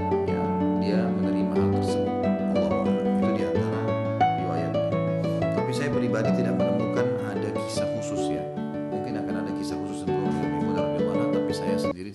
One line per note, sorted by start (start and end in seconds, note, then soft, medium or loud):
0.00 1.53 F#2 medium
0.00 0.11 A3 soft
0.00 0.59 D4 soft
0.00 0.11 A4 medium
0.11 0.43 A3 soft
0.11 0.27 G4 medium
0.28 0.91 F#3 soft
0.28 1.54 A4 medium
0.44 0.75 A3 soft
0.60 1.22 D4 soft
0.76 1.06 A3 soft
0.92 1.58 F#3 medium
1.08 1.39 A3 soft
1.23 1.57 D4 medium
1.40 1.57 A3 soft
1.55 3.51 G2 medium
1.55 1.88 G4 medium
1.72 2.05 B3 medium
1.88 2.53 E4 medium
1.88 2.21 B4 medium
2.06 2.38 B3 medium
2.23 2.85 G3 medium
2.23 2.55 E5 medium
2.39 2.70 B3 medium
2.55 3.22 E4 medium
2.55 2.70 D5 medium
2.71 3.04 B3 medium
2.71 2.85 C#5 medium
2.85 3.55 G3 medium
2.85 3.19 B4 medium
3.05 3.37 B3 medium
3.22 3.57 E4 medium
3.22 3.39 C#5 medium
3.39 3.55 B3 soft
3.39 3.56 B4 medium
3.55 5.54 A2 medium
3.55 3.88 A4 medium
3.72 4.04 C#4 medium
3.88 4.57 E4 medium
3.88 4.20 C#5 medium
4.05 4.37 C#4 medium
4.21 4.91 E3 medium
4.21 4.53 F#5 medium
4.38 4.73 C#4 medium
4.57 5.23 E4 medium
4.57 4.73 E5 medium
4.74 5.06 C#4 medium
4.74 4.90 D5 medium
4.92 5.57 E3 medium
4.92 5.23 C#5 medium
5.07 5.40 C#4 medium
5.24 5.59 E4 medium
5.24 5.41 D5 medium
5.42 5.59 C#4 soft
5.42 5.59 E5 medium
5.57 6.94 B2 medium
5.57 5.91 A4 medium
5.75 6.08 B3 soft
5.93 6.58 D4 soft
5.93 6.24 B4 medium
6.09 6.42 B3 soft
6.25 6.96 F#3 medium
6.25 6.59 E5 medium
6.43 6.77 B3 medium
6.59 6.97 D4 soft
6.59 6.79 D5 medium
6.79 6.96 B3 soft
6.79 6.98 C#5 medium
6.96 7.73 A2 medium
6.96 7.34 B4 medium
7.18 7.54 C#4 soft
7.36 7.76 E4 soft
7.36 7.56 A4 medium
7.55 7.75 C#4 soft
7.55 7.76 C#5 medium
7.76 10.01 D3 medium
7.76 9.64 D5 medium
7.96 8.36 D4 soft
8.17 8.90 F#4 soft
8.37 8.73 D4 soft
8.57 9.28 A3 soft
8.74 9.09 D4 soft
8.92 9.68 F#4 soft
9.10 9.48 D4 soft
9.30 10.06 A3 soft
9.49 9.88 D4 soft
9.69 10.06 F#4 soft
9.89 10.07 D4 soft
10.07 11.91 D3 medium
10.07 10.41 F#4 medium
10.25 10.60 A3 medium
10.43 10.77 D4 soft
10.43 10.77 A4 medium
10.61 10.97 A3 soft
10.77 11.14 D4 soft
10.77 10.96 D5 medium
10.98 11.31 A3 medium
10.98 11.16 B4 medium
11.14 11.50 D4 medium
11.14 11.32 C#5 medium
11.33 11.66 A3 soft
11.33 11.49 B4 medium
11.50 11.83 D4 medium
11.50 11.67 A4 medium
11.67 11.91 A3 medium
11.67 11.84 B4 medium
11.84 11.91 D4 soft
11.84 11.91 C#5 medium